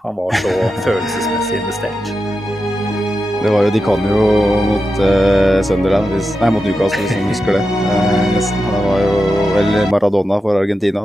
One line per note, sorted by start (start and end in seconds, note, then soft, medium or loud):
0.35 3.74 G#1 soft
0.35 2.03 A#3 soft
0.35 0.76 D#4 soft
0.35 2.03 A#4 soft
0.35 2.03 A#5 medium
0.78 1.22 B3 soft
0.78 1.21 G#4 soft
1.21 1.65 D#4 soft
1.63 2.07 B3 soft
1.63 2.07 G#4 soft
2.06 3.79 G#3 soft
2.06 2.47 D#4 soft
2.06 3.78 G#4 soft
2.06 3.78 G#5 soft
2.48 2.92 B3 soft
2.48 2.92 G#4 soft
2.93 3.36 D#4 soft
3.36 3.79 B3 soft
3.36 3.79 G#4 soft
3.77 7.17 A#1 soft
3.77 5.02 G3 soft
3.77 4.18 C#4 soft
3.77 4.18 D#4 soft
3.77 5.02 G4 soft
3.77 5.02 G5 medium
4.22 4.64 A#3 soft
4.22 4.62 D#4 soft
4.63 5.05 C#4 soft
4.63 5.04 D#4 soft
5.04 5.47 D#3 soft
5.04 5.48 A#3 soft
5.04 5.47 D#4 soft
5.04 5.46 D#4 soft
5.04 5.47 D#5 medium
5.47 5.90 C#3 soft
5.47 5.89 C#4 soft
5.47 5.87 C#4 soft
5.47 5.87 D#4 soft
5.47 5.90 C#5 soft
5.89 6.32 E3 soft
5.89 6.32 A#3 soft
5.89 6.31 D#4 soft
5.89 6.32 E4 soft
5.89 6.31 E5 soft
6.32 7.18 D#3 soft
6.32 6.75 C#4 soft
6.32 6.74 D#4 soft
6.32 7.18 D#4 soft
6.32 7.17 D#5 medium
6.75 7.18 A#3 soft
6.75 7.18 D#4 soft
7.17 9.91 B1 soft
7.17 8.84 F#3 medium
7.17 7.58 B3 soft
7.17 8.83 F#4 medium
7.17 8.86 F#5 medium
7.61 8.03 G#3 soft
7.61 8.03 D#4 soft
8.03 8.45 B3 soft
8.45 8.86 G#3 soft
8.45 8.86 D#4 soft
8.86 9.91 E3 soft
8.86 9.25 B3 soft
8.86 9.91 E4 medium
8.86 9.91 E5 medium
9.28 9.69 G#3 soft
9.28 9.70 D#4 soft
9.69 9.91 B3 soft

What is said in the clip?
Han var så følelsesmessig investert. Det var jo De kan jo mot uh, Sunderland, hvis, nei, mot Newcastle, hvis noen husker det. Uh, nesten. Det var jo eller Maradona for Argentina.